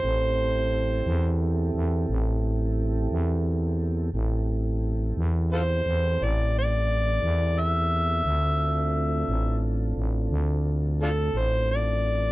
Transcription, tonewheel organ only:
X:1
M:12/8
L:1/8
Q:3/8=58
K:Am
V:1 name="Tonewheel organ"
[CEGA]12 | [CEGA]12 | [CDFA]12 |]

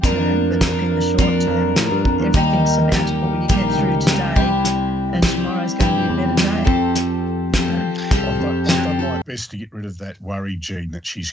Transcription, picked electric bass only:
X:1
M:4/4
L:1/16
Q:1/4=104
K:F
V:1 name="Picked electric bass" clef=bass
F,,8 F,,2 F,,2 A,, G,, F,, E,, | _E,,8 B,,,2 _D,,4 C,,2- | C,,6 z2 G,,2 E,,4 F,,2- | F,,6 z2 C,,2 F,,6 |]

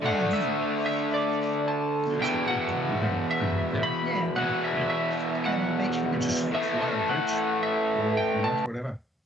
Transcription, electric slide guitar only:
X:1
M:4/4
L:1/16
Q:1/4=111
K:Edor
V:1 name="Electric slide guitar"
f2 e4 e2 d4 a3 z | g2 f6 e4 b3 z | f2 e2 e4 f6 z2 | e2 a2 f4 e4 g2 a2 |]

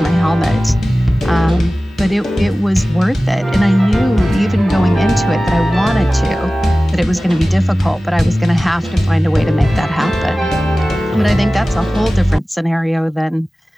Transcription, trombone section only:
X:1
M:4/4
L:1/8
Q:"Swing" 1/4=155
K:Clyd
V:1 name="Trombone section"
[B,DG]3 z4 z | z8 | z [G,_B,=F]2 [G,B,E] F [G,B,E]2 [G,B,D] | A, [_B,EG]2 [E,G,B,]2 [_B,,E,A,]2 [B,EG]- |
[_B,EG]3 z4 z | z8 | z [G,CE]2 [C,E,A,]2 [CEG]2 [A,CF]- | [A,CF] [A,CE] [A,CE]2 [F,A,D]2 z [B,DG] |]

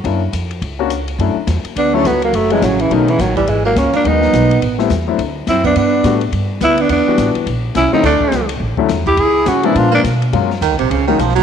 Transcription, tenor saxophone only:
X:1
M:4/4
L:1/8
Q:"Swing" 1/4=210
K:Gb
V:1 name="Tenor saxophone"
z8 | [K:Bm] z4 D C B, ^A, | A, ^G, F, E, ^D, E, F, =G, | ^G, ^A, C D ^D4 |
z6 E D | D3 z3 E D | D3 z3 E ^D | D3 z4 G |
^G2 F E ^E D z2 | [K:Ebm] z8 |]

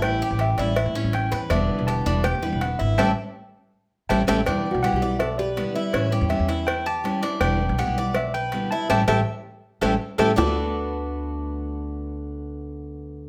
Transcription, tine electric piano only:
X:1
M:4/4
L:1/16
Q:1/4=162
K:D
V:1 name="Tine electric piano"
g4 e2 d2 e4 g3 z | e4 a4 g4 f2 e2 | [ega]2 z8 z2 [ega]2 [ega]2 | g4 f4 e2 d6 |
c4 e4 g2 a4 z2 | g4 f4 e2 g4 a2 | [ega]2 [ega]2 z6 [ega]2 z2 [ega]2 | d'16- |
d'16 |]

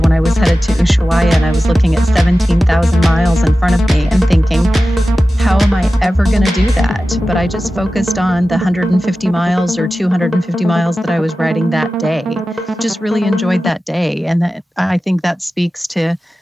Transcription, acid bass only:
X:1
M:4/4
L:1/16
Q:1/4=140
K:Gdor
V:1 name="Acid bass"
A, z B, A, A, z A, B, G, z B, A, B,2 A, B, | A, z B, A, z2 A, B, G, z B, A, B,2 A, B, | A, z B, A, A, z A, B, G, z B, A, B,2 A, B, | A, z B, A, A, z A, B, G, z B, A, B,2 A, B, |
A, z B, A, A, z A, B, G, z B, A, B,2 A, B, | A, z B, A, A, z A, B, G, z B, A, B,2 A, B, | A, z B, A, A, z A, B, G, z B, A, B,2 A, B, | A, z B, A, A, z A, B, G, z B, A, B,2 A, B, |]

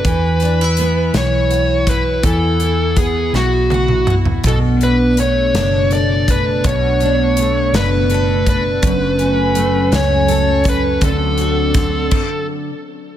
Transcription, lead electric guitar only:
X:1
M:6/8
L:1/8
Q:3/8=55
K:Emix
V:1 name="Lead electric guitar"
B3 c2 B | A2 G F2 z | A B c2 d B | c3 B2 B- |
B3 c2 B | A4 z2 |]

